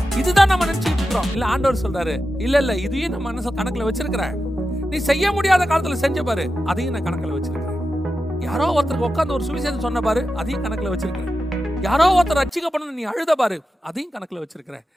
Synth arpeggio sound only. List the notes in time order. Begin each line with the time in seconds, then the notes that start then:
0.12 G#4
0.24 A3
0.36 A4
0.49 A3
0.61 G#4
0.73 A3
0.86 F#4
0.98 A3
1.11 A3
1.23 A3
1.35 B4
1.48 B3
1.60 B3
1.73 C#5
1.85 B3
1.97 B3
2.10 B4
2.22 B3
2.35 C#5
2.47 B3
2.59 B4
2.72 B3
2.84 B4
2.97 B3
3.09 B3
3.21 B3
3.34 F#4
3.46 B3
3.59 B3
3.71 G#4
3.83 B3
3.96 B3
4.08 F#4
4.21 B3
4.33 G#4
4.45 B3
4.58 F#4
4.70 B3
4.83 F#4
4.95 B3
5.07 B3
5.20 B3
5.32 G#4
5.45 B3
5.57 B3
5.69 G#4
5.82 B3
5.94 B3
6.07 G#4
6.19 B3
6.31 A4
6.44 B3
6.56 G#4
6.69 B3
6.81 G#4
6.93 B3
7.06 B3
7.18 B3
7.30 G#4
7.43 B3
7.55 B3
7.68 G#4
7.80 B3
7.93 B3
8.05 G#4
8.17 B3
8.30 F#4
8.42 B3
8.54 D#4
8.67 B3
8.79 C#4
8.92 B3
9.04 B3
9.17 B3
9.29 B4
9.41 B3
9.54 B3
9.66 C#5
9.78 B3
9.91 B3
10.03 B4
10.16 B3
10.28 C#5
10.41 B3
10.53 B4
10.65 B3
10.78 B4
10.90 B3
11.02 B3
11.15 B3
11.27 F#4
11.40 B3
11.52 B3
11.65 G#4
11.77 B3
11.89 B3
12.02 F#4
12.14 B3
12.26 G#4
12.39 B3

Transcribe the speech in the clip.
இதுதான் நம்ம நினச்சிக்கிட்டு இருக்கிறோம். இல்லை ஆண்டவர் சொல்கிறாரு இல்லை இல்லை இதையும் நான் மனசு கணக்கில் வச்சிருக்கிறேன். நீ செய்ய முடியாத காலத்தில் செஞ்ச பாரு அதையும் நான் கணக்கில் வச்சிருக்கிறேன். யாரோ ஒருத்தருக்கு உட்காந்து ஒரு சுவிசேஷம் சொன்ன பாரு அதையும் கணக்கில் வச்சிருக்கிறேன். யாரோ ஒருத்தர் ரட்சிக்கப்படணும் நீ அழுத பாரு அதையும் கணக்கில் வச்சிருக்கிறேன்.